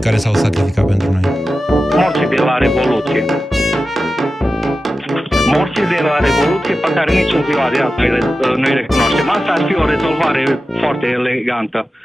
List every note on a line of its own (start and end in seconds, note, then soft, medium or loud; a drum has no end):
0.00 0.14 A1 medium
0.10 0.20 C#3 medium
0.10 0.19 E3 medium
0.10 davul high medium
0.23 davul high soft
0.32 0.59 E2 medium
0.32 0.43 C#3 medium
0.32 0.41 E3 medium
0.32 davul high medium
0.45 davul high soft
0.54 0.65 C#3 medium
0.54 0.64 E3 medium
0.54 davul high medium
0.78 1.05 A1 medium
0.78 0.88 C#3 medium
0.78 0.88 E3 medium
0.78 davul low medium
1.00 1.11 C#3 medium
1.00 1.09 E3 medium
1.00 davul high medium
1.13 davul high soft
1.23 1.50 E2 medium
1.23 1.33 C#3 medium
1.23 1.34 E3 medium
1.23 1.44 C#5 medium
1.23 davul high medium
1.36 davul high soft
1.44 1.56 C#3 medium
1.44 1.56 E3 medium
1.44 1.55 C#5 medium
1.44 davul high medium
1.55 1.92 D5 medium
1.69 1.95 D2 loud
1.69 1.79 D3 medium
1.69 1.79 F3 medium
1.69 davul low loud
1.90 2.01 D3 medium
1.90 2.01 F3 medium
1.90 2.16 E5 medium
1.90 davul high medium
2.03 davul high soft
2.14 2.40 A1 loud
2.14 2.23 D3 medium
2.14 2.25 F3 medium
2.14 2.38 D5 medium
2.14 davul high medium
2.26 davul high soft
2.37 2.46 D3 medium
2.37 2.47 F3 medium
2.37 davul high medium
2.59 2.85 A1 loud
2.59 2.68 C#3 medium
2.59 2.71 E3 medium
2.59 davul low loud
2.64 2.83 C#5 loud
2.72 davul high soft
2.83 2.92 C#3 medium
2.83 2.92 E3 medium
2.83 3.05 D5 medium
2.83 davul high medium
2.97 davul high soft
3.04 3.31 E2 medium
3.04 3.13 C#3 medium
3.04 3.15 E3 medium
3.04 davul high medium
3.08 3.49 C#5 medium
3.19 davul high soft
3.27 3.36 C#3 medium
3.27 3.38 E3 medium
3.27 davul high medium
3.40 davul high soft
3.51 3.76 A1 medium
3.51 3.76 C#5 loud
3.51 davul low loud
3.72 3.81 C#3 medium
3.72 3.83 E3 medium
3.72 3.86 A4 loud
3.72 davul high medium
3.85 3.96 A#4 loud
3.96 4.09 E2 medium
3.96 4.17 A#4 loud
3.96 davul high medium
4.08 davul high soft
4.17 4.28 C#3 medium
4.17 4.26 E3 medium
4.17 4.40 A4 medium
4.17 davul high medium
4.41 4.65 A1 loud
4.41 4.84 G4 medium
4.41 davul low loud
4.63 4.72 C#3 medium
4.63 4.73 E3 medium
4.63 davul high medium
4.85 4.99 C#2 medium
4.85 davul high medium
4.98 davul high soft
5.07 5.16 C#3 medium
5.07 5.18 E3 medium
5.07 davul high medium
5.31 5.56 D2 medium
5.31 5.54 D5 loud
5.31 davul low loud
5.52 5.62 D3 medium
5.52 5.64 F3 medium
5.52 5.61 A4 loud
5.52 davul high medium
5.65 5.67 C#5 medium
5.76 5.88 A1 medium
5.76 5.98 A4 loud
5.76 davul high medium
5.89 davul high soft
5.97 6.06 D3 medium
5.97 6.08 F3 medium
5.97 6.24 A4 loud
5.97 davul high medium
6.18 6.46 A#1 loud
6.18 6.39 F4 medium
6.18 davul low loud
6.22 6.43 A#4 loud
6.32 davul high soft
6.39 6.51 F3 medium
6.39 6.65 F4 medium
6.39 6.64 A4 loud
6.39 davul high medium
6.43 6.52 D3 medium
6.63 6.78 A#1 medium
6.63 6.98 A#4 medium
6.63 6.98 C#5 medium
6.63 davul high medium
6.75 davul high soft
6.87 6.97 D3 medium
6.87 6.98 F3 medium
6.87 davul high medium
7.07 7.35 A1 medium
7.07 7.33 A4 medium
7.07 7.32 C#5 loud
7.07 davul low loud
7.31 7.41 C#3 medium
7.31 7.43 E3 medium
7.31 7.44 F4 medium
7.31 7.42 A4 loud
7.31 davul high medium
7.41 7.54 G4 medium
7.41 7.52 A#4 medium
7.53 7.68 E2 medium
7.53 7.81 E4 medium
7.53 7.76 A#4 medium
7.53 davul high medium
7.65 davul high soft
7.75 7.85 C#3 medium
7.75 7.86 E3 medium
7.75 7.99 A4 medium
7.75 davul high medium
7.80 8.04 F4 medium
7.97 8.24 A1 loud
7.97 8.43 G4 medium
7.97 davul low medium
8.03 8.46 E4 medium
8.20 8.29 C#3 medium
8.20 8.32 E3 medium
8.20 davul high medium
8.44 8.56 A1 loud
8.44 davul high medium
8.55 davul high soft
8.66 8.75 C#3 medium
8.66 8.75 E3 medium
8.66 davul high medium
8.89 9.14 D2 loud
8.89 9.13 D5 loud
8.89 davul low loud
8.94 9.17 A4 loud
9.10 9.20 D3 medium
9.10 9.19 F3 medium
9.10 9.25 A#4 loud
9.10 davul high medium
9.16 9.30 G4 medium
9.23 9.36 A4 loud
9.28 9.38 F4 medium
9.35 9.47 A#1 medium
9.35 9.60 D4 medium
9.35 9.58 G4 medium
9.35 davul high medium
9.45 davul high soft
9.55 9.66 D3 medium
9.55 9.64 F3 medium
9.55 9.67 F4 medium
9.55 davul high medium
9.60 9.68 D4 medium
9.68 9.79 E4 medium
9.68 9.80 G4 medium
9.78 10.03 A1 loud
9.78 10.46 E4 medium
9.78 10.45 A4 loud
9.78 davul low loud
9.89 davul high soft
10.00 10.10 C#3 medium
10.00 10.09 E3 medium
10.00 davul high medium
10.12 davul high soft
10.23 10.35 A1 medium
10.23 davul high medium
10.45 10.55 C#3 medium
10.45 10.54 E3 medium
10.45 davul high medium
10.67 10.93 A#1 loud
10.67 10.92 F4 medium
10.67 10.92 A#4 medium
10.89 10.98 D3 medium
10.89 10.99 F3 medium
10.89 11.02 F4 soft
10.89 11.01 A4 medium
11.03 11.09 G4 medium
11.03 11.08 A#4 medium